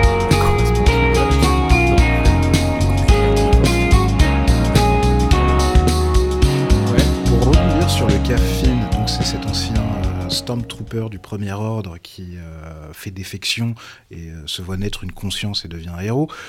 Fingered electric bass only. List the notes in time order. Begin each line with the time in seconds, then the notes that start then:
0.03 F#1
0.31 F#1
0.58 A#1
0.86 B1
1.30 C#2
1.70 B1
1.98 A#1
2.26 F1
2.80 F#1
3.09 G#1
3.53 A#1
3.92 G#1
4.20 C#2
4.48 A#1
4.74 A#1
5.03 B1
5.31 C#2
5.75 D#2
6.15 C#2
6.42 C#3
6.70 G#2
6.97 C#2
7.25 B1
7.42 B1
7.53 F#1
7.80 F#1
8.08 C#2
8.37 A#1
8.92 A#1
9.48 F1
9.75 F#1
10.59 A#1
11.15 F#1
11.42 F1
11.70 F#1